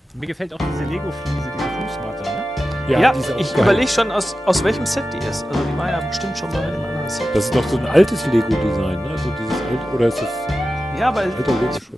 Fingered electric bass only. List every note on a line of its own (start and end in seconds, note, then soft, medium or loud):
0.60 1.21 D2 medium
1.25 1.40 D2 medium
1.58 2.53 A1 medium
2.57 3.52 D2 medium
3.56 4.51 A1 medium
4.55 5.17 G1 medium
5.20 5.36 G1 medium
5.53 6.49 D2 medium
6.53 7.48 G1 medium
7.51 8.47 D2 medium
8.51 9.13 D2 medium
9.15 9.31 D2 medium
9.49 10.45 A1 medium
10.49 11.44 D2 medium
11.48 11.78 A1 medium